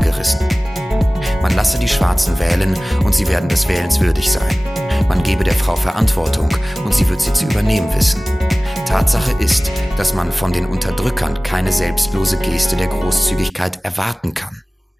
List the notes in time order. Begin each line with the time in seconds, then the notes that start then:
Already playing: F#1 C#3 F#3 A3 B3
0.01 kick, cabasa
0.15 F#4, cabasa
0.26 C#2 F#3, open hi-hat, cabasa
0.40 C#2 F#3, cabasa
0.51 F#3, kick, clap, cabasa
0.65 C#4, cabasa
0.76 F#3, mid tom, open hi-hat, cabasa
0.90 F#1 A3, cabasa
1.01 F#4, kick, cabasa
1.15 F#4, mid tom, cabasa
1.26 F#1 F#3, open hi-hat, cabasa
1.40 C#2, cabasa
1.51 E4, kick, clap, cabasa
1.66 cabasa
1.76 A1, open hi-hat, cabasa
1.90 E1 C#3, cabasa
2.01 C#2 F#3, kick, cabasa
2.16 cabasa
2.26 G#1 C#3, open hi-hat, cabasa
2.40 G#1, cabasa
2.51 F#3, kick, clap, cabasa
2.65 cabasa
2.76 B3, mid tom, open hi-hat, cabasa
2.90 C#2 B3, cabasa
3.01 F#3, kick, cabasa
3.15 cabasa
3.26 C#2 C#3, open hi-hat, cabasa
3.40 mid tom, cabasa
3.51 F#3, kick, clap, cabasa
3.65 C#2 G#3, cabasa
3.76 open hi-hat, cabasa
3.90 C#2, cabasa
4.01 kick, cabasa
4.15 F#4, cabasa
4.26 G#1 F#3, open hi-hat, cabasa
4.40 G#1 F#3, cabasa
4.51 F#3, kick, clap, cabasa
4.65 C#4, cabasa
4.76 F#3, mid tom, open hi-hat, cabasa
4.90 C#2 G#3, cabasa
5.01 F#4, kick, cabasa
5.15 F#4, mid tom, cabasa
5.26 C#2 F#3, open hi-hat, cabasa
5.40 G#1, cabasa
5.51 F#3, kick, clap, cabasa
5.66 cabasa
5.76 G#1, open hi-hat, cabasa
5.90 F#4, cabasa
6.01 F#1 F#3, kick, cabasa
6.16 cabasa
6.26 C#2 C#3, open hi-hat, cabasa
6.40 C#2, cabasa
6.51 F#3, kick, clap, cabasa
6.66 cabasa
6.76 B3, mid tom, open hi-hat, cabasa
6.90 F#1 B3, cabasa
7.01 F#3, kick, cabasa
7.16 cabasa
7.26 F#1 C#3, open hi-hat, cabasa
7.40 mid tom, cabasa
7.51 F#3, kick, clap, cabasa
7.65 F#1 A3, cabasa
7.76 open hi-hat, cabasa
7.90 F#1, cabasa
8.01 kick, cabasa
8.15 F#4, cabasa
8.26 C#2 F#3, open hi-hat, cabasa
8.40 C#2 F#3, cabasa
8.51 F#3, kick, clap, cabasa
8.65 C#4, cabasa
8.76 F#3, mid tom, open hi-hat, cabasa
8.90 F#1 A3, cabasa
9.01 F#4, kick, cabasa
9.15 F#4, mid tom, cabasa
9.26 F#1 F#4, open hi-hat, cabasa
9.40 C#2, cabasa
9.51 C#3, kick, clap, cabasa
9.65 F#3, cabasa
9.76 A1, open hi-hat, cabasa
9.90 E1 F#4, cabasa
10.01 E1 F#3
10.26 C#3
10.51 F#3
10.76 B3
10.90 B3
11.01 F#3
11.26 C#3
11.51 F#3
11.65 G#3
12.15 F#4
12.26 F#3
12.40 F#3
12.51 F#3
12.65 C#4
12.76 F#3
12.90 G#3
13.01 F#4
13.15 F#4
13.26 F#3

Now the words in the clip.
gerissen. Man lasse die Schwarzen wählen und sie werden des Wählens würdig sein. Man gebe der Frau Verantwortung und sie wird sie zu übernehmen wissen. Tatsache ist, dass man von den Unterdrückern keine selbstlose Geste der Großzügigkeit erwarten kann.